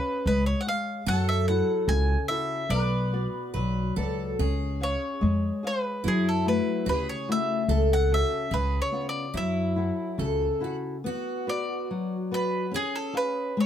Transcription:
Already playing: nylon-string guitar C#4 G#4 C#5 F5, twelve-string acoustic guitar G#4, mandolin B4
0.26 upright bass C#2, nylon-string guitar G#3, mandolin B4
0.46 mandolin C#5
0.61 mandolin F#5
0.67 nylon-string guitar G#4 C#5 F5, mandolin F5
1.06 upright bass F#2, nylon-string guitar F#3, twelve-string acoustic guitar A4, mandolin F#5
1.29 mandolin E5
1.48 nylon-string guitar E4 F#4 A4, mandolin F#5
1.88 upright bass C#2, nylon-string guitar C#3, mandolin G#5
2.28 nylon-string guitar E4 F#4 A4, mandolin E5
2.70 upright bass B1, nylon-string guitar B3, twelve-string acoustic guitar B4, mandolin D5
3.13 nylon-string guitar F#4 B4 D5
3.54 upright bass B1, nylon-string guitar F#3, twelve-string acoustic guitar B4
3.96 upright bass C#2, nylon-string guitar F#4 B4 D5, twelve-string acoustic guitar A4
4.39 upright bass C#2, nylon-string guitar C#4, twelve-string acoustic guitar G#4
4.80 nylon-string guitar G#4 C#5 F5, mandolin C#5
5.21 upright bass F2, nylon-string guitar G#3
5.63 nylon-string guitar G#4 C#5 F5, mandolin B4
6.04 upright bass F#2, nylon-string guitar F#3, twelve-string acoustic guitar E4
6.08 mandolin G#4
6.29 mandolin A4
6.45 nylon-string guitar A3 E4 F#4, mandolin B4
6.85 upright bass D2, nylon-string guitar C#3, twelve-string acoustic guitar G#4
6.89 mandolin B4
7.09 mandolin C#5
7.28 nylon-string guitar A3 E4 F#4, mandolin E5
7.68 upright bass C#2, nylon-string guitar C#3, twelve-string acoustic guitar A4
7.93 mandolin F#5
8.11 nylon-string guitar C#4 F#4 A4, mandolin E5
8.51 upright bass C#2, nylon-string guitar C#3, twelve-string acoustic guitar G#4, mandolin B4
8.82 mandolin C#5
8.92 nylon-string guitar B3 C#4 F4
9.09 mandolin D5
9.34 upright bass F#2, nylon-string guitar F#3, twelve-string acoustic guitar E4, mandolin E5
9.76 nylon-string guitar E4 F#4 A4
10.18 upright bass C#2, nylon-string guitar C#3, twelve-string acoustic guitar A4
10.61 nylon-string guitar E4 F#4 A4, twelve-string acoustic guitar F#4
11.04 nylon-string guitar B3, twelve-string acoustic guitar F#4
11.47 nylon-string guitar F#4 B4 D5, mandolin D5
11.91 nylon-string guitar F#3
12.31 nylon-string guitar F#4 B4 D5, mandolin B4
12.71 nylon-string guitar C#4, twelve-string acoustic guitar G#4
12.76 mandolin G#4
12.96 mandolin A4
13.13 nylon-string guitar G#4 C#5 F5, mandolin B4
13.57 nylon-string guitar G#3, mandolin C#5

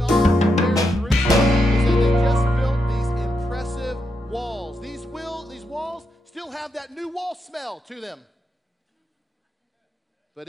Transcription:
Already playing: upright bass A#1, grand piano G#4 C#5
0.08 grand piano G#3 A#3 C#4 F4, open hi-hat
0.24 upright bass F2, high tom
0.41 high tom
0.58 high tom
0.76 snare
0.93 upright bass C#2
1.10 upright bass C2, kick, crash
1.25 grand piano A#2
1.29 upright bass A#1, grand piano G#3 A#3 C#5, snare, crash
1.38 grand piano C#4
1.89 grand piano F4
1.96 grand piano A#4
2.04 grand piano C#5
2.14 grand piano F5
2.23 grand piano A#5
2.34 grand piano C#6
2.46 grand piano F6

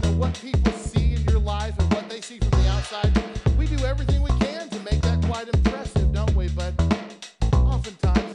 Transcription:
0.03 fingered electric bass E2, closed hi-hat
0.22 snare, closed hi-hat
0.34 closed hi-hat
0.54 kick, closed hi-hat
0.65 snare, closed hi-hat
0.85 muted fingered electric bass stroke
0.96 fingered electric bass D2, kick, closed hi-hat
1.16 closed hi-hat
1.28 kick, closed hi-hat
1.48 closed hi-hat
1.60 closed hi-hat
1.79 fingered electric bass E2, closed hi-hat
1.91 snare, closed hi-hat
2.10 closed hi-hat
2.22 closed hi-hat
2.41 fingered electric bass A1, closed hi-hat
2.53 fingered electric bass B1, kick, closed hi-hat, crash
2.72 closed hi-hat
2.84 closed hi-hat
3.03 kick, closed hi-hat
3.15 snare, closed hi-hat
3.35 muted fingered electric bass stroke, closed hi-hat
3.46 fingered electric bass A1, kick, closed hi-hat
3.66 closed hi-hat
3.78 closed hi-hat
3.98 closed hi-hat
4.09 kick, closed hi-hat
4.29 fingered electric bass B1, closed hi-hat
4.41 snare, closed hi-hat
4.60 closed hi-hat
4.72 snare, closed hi-hat
4.92 fingered electric bass D2, closed hi-hat
5.03 fingered electric bass E2, closed hi-hat
5.22 snare, closed hi-hat
5.34 closed hi-hat
5.53 kick, closed hi-hat
5.65 snare, closed hi-hat
5.85 muted fingered electric bass stroke, closed hi-hat
5.96 fingered electric bass D2, kick, closed hi-hat
6.16 closed hi-hat
6.28 kick, closed hi-hat
6.48 closed hi-hat
6.60 closed hi-hat
6.79 fingered electric bass E2, closed hi-hat
6.91 snare, closed hi-hat
7.10 closed hi-hat
7.22 closed hi-hat
7.41 fingered electric bass A1, closed hi-hat
7.53 fingered electric bass B1, kick, closed hi-hat
7.72 closed hi-hat
7.84 closed hi-hat
8.03 kick, closed hi-hat
8.15 snare, closed hi-hat

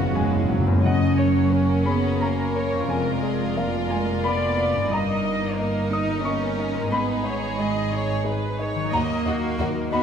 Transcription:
Already playing: double bass section F#1, harp F#2 C#3 D#3 B3 D#4 B4 C#5 D#5 C#6, grand piano F#2 C#3 B3 F#4 F5, french horn section D#3 B3, cello section F3, viola section B3, violin section C#4 F#4 F#5, oboe F#4, clarinet F#4, flute B4
0.06 timpani F#2
0.13 timpani F#2, viola section G#3, cello section G#3, grand piano F#4 G#5, harp B4
0.21 timpani F#2
0.29 timpani F#2, grand piano E4, harp C#5
0.36 timpani F#2
0.44 timpani F#2, grand piano F#4
0.49 timpani F#2, viola section F#3, harp B3
0.59 timpani F#2
0.66 harp F#2 C#3, timpani F#2, grand piano B3
0.75 timpani F#2, harp C#4
0.80 double bass section F#1, cello section F#3, violin section C#4, harp C#5, viola section D#5
0.85 grand piano F#2 F#5, violin section A#4 C#5
1.17 grand piano C#4 C#5, viola section C#5
1.52 grand piano A#3 C#4 C#5, viola section A#4
1.86 cello section B3, grand piano C#4 C#5 B5, viola section G#4
2.21 grand piano A#3 C#4 C#5 A#5, cello section A#3, viola section A#4
2.55 grand piano C#4 C#5, viola section C#5
2.71 harp F2
2.75 harp A#4
2.80 harp F4
2.84 double bass section F1, harp D5
2.89 grand piano F2 G#5, cello section G#3, violin section F4 D5, viola section A#4
3.22 grand piano F4 D5, viola section G#4
3.56 cello section F3, grand piano A#3 F4 D5 F5, viola section A#4
3.89 cello section G#3, grand piano F4 D5 G#5
4.23 grand piano A#2 F4 D5 B5, cello section B3, viola section D5
4.57 grand piano F4 D5
4.72 harp G2
4.77 harp A#3
4.81 harp D#4
4.86 double bass section G1, violin section D#4, harp D#5
4.90 grand piano G2 A#5, cello section A#3, violin section A#4 D#5, viola section D#5
5.24 grand piano D#4 D#5
5.57 grand piano A#3 D#4 D#5, viola section A#4
5.91 cello section D#4, grand piano D#4 D#5 D#6
6.24 grand piano A#3 D#4 D#5 C#6, viola section B3, cello section C#4
6.58 grand piano D#4 D#5, viola section A#4
6.74 harp G#2
6.79 harp G#3
6.83 harp D#4
6.88 harp D#5
6.92 double bass section G#1, grand piano G#2 B5, cello section B3, violin section G#4, viola section B4
7.23 grand piano D#4 D#5, viola section C#5
7.58 grand piano G#3 D#4 D#5 G#5, cello section G#3, viola section D#5
7.92 grand piano D#4 D#5, viola section C#5
8.24 grand piano G#3 D#4 D#5, viola section B4
8.59 grand piano D#4 D#5, viola section C#5
8.75 harp D#3
8.80 harp F#3
8.84 harp D#4
8.88 grand piano D#2, harp D#5, violin section D#5
8.93 double bass section D#2, cello section A#3, violin section D#4 F#4, viola section D#5, grand piano A#5
9.25 double bass section D#2, grand piano D#4 D#5, violin section D#4 F#4 D#5, viola section F#4
9.59 double bass section D#2, grand piano F#3 D#4 D#5, violin section D#4 F#4 D#5, viola section A#4
9.92 double bass section D#2, cello section B3, grand piano D#4 D#5 B5, violin section D#4 F#4 D#5, viola section F#4

